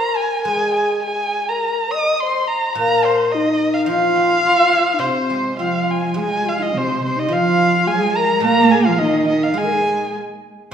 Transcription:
Already playing: A#4 A#5
0.17 G#5
0.40 A#4
0.45 G#3 G#4 G#5
0.75 G#5
1.03 G#4 G#5
1.49 A#4 A#5
1.91 D#5 D#6
2.20 C5 C6
2.48 A#5
2.75 A#2 A#4 A#5
3.05 C5
3.32 D#4 D#5
3.74 F5
3.86 F3 F4 F5
4.16 C4
4.45 F4
4.73 G#4
4.94 D#4
4.99 C3 C4 C5
5.30 G#3
5.57 F3 C4 F4 F5
5.91 G#5
6.14 G#3 G#4
6.20 G#5
6.45 F4 F5
6.59 D#4 F4 D#5
6.67 D#4
6.73 C3 C4
6.77 C5
7.03 C3 C4 C5
7.16 D#4 D#5
7.28 F3 F4
7.33 F5
7.87 G#3 G#4 G#5
8.16 A#4 A#5
8.40 A#2 A#3 A#5
8.45 A#4
8.71 G#4 G#5
8.85 F3 F4 F5
8.99 D#3 D#4 D#5
9.28 D#4 D#5
9.44 F5
9.54 G#3 G#4
9.58 G#5
9.65 A#4
9.73 G#4

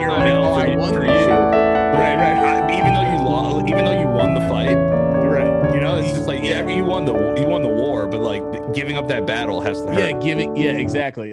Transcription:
Already playing: E2 E3 B3 E4 G4 B4 A5 B5
0.00 G5
0.16 A1 C#5
0.44 E2
0.67 E3
0.89 A3
1.08 E4 D5
1.31 A3 F#5
1.53 A4 E5
1.75 E4 F#5
1.96 A4 A5
2.19 E4 G5
2.38 A4 F#5
2.62 E4
2.81 B1 G5
3.06 B2
3.28 D3
3.51 G3
3.72 G4 D5
3.98 D4
4.19 A1 E5
4.45 E2
4.67 C#3 C#5
4.92 A#3 D5
5.14 G4 C#5
5.40 C#4 D5
5.62 D2 C#5
5.92 A2
6.17 D3
6.41 A3
6.66 F#4
6.92 D4
7.15 A4 D5
7.42 D4
7.67 A4
7.93 D4
8.19 A4
8.44 D4
8.68 A4
8.93 D4
9.17 A4
9.40 D4
9.64 A4
9.88 D4
10.12 F#4
10.36 A3
10.59 D3
10.84 A2

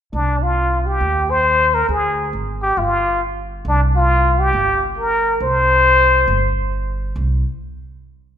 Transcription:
0.13 C2 D4
0.42 F4
0.86 G4
1.01 D#2
1.30 C5
1.74 A#4
1.89 D2 G#4
2.33 G#1
2.62 G4
2.77 G1 F4
3.65 C2 D4
3.96 F4
4.39 G4
4.53 G1
4.98 A#4
5.40 C2 C5
6.28 G1
7.16 C2

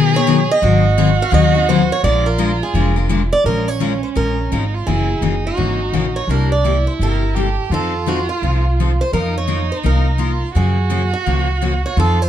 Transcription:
Already playing: B2 D#3 F#3 B3 D#4 G#4 A#4
0.14 B3 D#4 A#4 C#5
0.27 D#3 F#3 B3 D#4 A#4
0.51 D#5
0.62 G#1 D#3 F#3 C4 D#4 F#4 G#4
0.98 D#3 F#3 C4 D#4 G#4
1.22 F5
1.31 D#2 D#3 F#3 C4 D#4 G#4 D#5
1.54 C4 D#4 G#4
1.69 D#3 F#3 C4 D#4 G#4 C5
1.92 C#5
2.04 A#1 F3 G#3 D4 F4 A#4 D5
2.26 A#4
2.38 F3 G#3 D4 F4 A#4
2.63 G#4
2.74 F1 F3 G#3 D4 F4 A#4
2.96 D4 F4 A#4
3.09 F3 G#3 D4 F4 A#4
3.33 D5
3.44 A#1 F3 G#3 C#4 F4 A#4
3.68 C#5
3.80 F3 G#3 C#4 F4 A#4
4.03 C5
4.15 A#1 F3 G#3 C#4 F4 A#4
4.52 G#1 F3 G#3 C#4 D#4 F4 A#4
4.74 F4
4.87 F#1 C#3 E3 A#3 C#4 E4 F#4 G#4
5.21 F#1 C#3 E3 A#3 C#4 D#4 F#4
5.47 F#4
5.57 G#1 C#3 E3 A#3 C#4 F#4
5.92 A#1 C#3 E3 A#3 C#4 F#4
6.16 C#5
6.28 C2 C3 G3 A#3 D4 E4 G4 A#4
6.52 D5
6.64 C3 G3 A#3 E4 G4
6.87 C5
6.99 G1 C3 G3 A#3 E4 G4 A#4
7.35 C3 G3 A#3 E4 G4
7.42 A4
7.70 F2 F3 C4 D#4 F4 A4
7.74 A4
8.06 F3 C4 D#4 F#4 A4
8.29 F4
8.42 C2 F3 C4 D#4 A4
8.80 F3 C4 D#4 A4
9.01 C5
9.12 F2 F3 A#3 D#4 F4 A#4
9.38 C#5
9.47 F3 A#3 D#4 F4 A#4
9.72 C5
9.83 C2 F3 A#3 D#4 F4 A#4
10.18 F3 A#3 D#4 F4 A#4
10.53 F#2 C#3 F3 A#3 C#4 F#4 G#4
10.90 C#3 F3 A#3 C#4 F#4
11.13 F#4
11.26 C#2 C#3 F3 A#3 C#4 F#4
11.61 C#3 F3 A#3 C#4 F#4
11.86 C#5
11.97 F2 F3 C4 D#4 F4 A4
12.22 C5

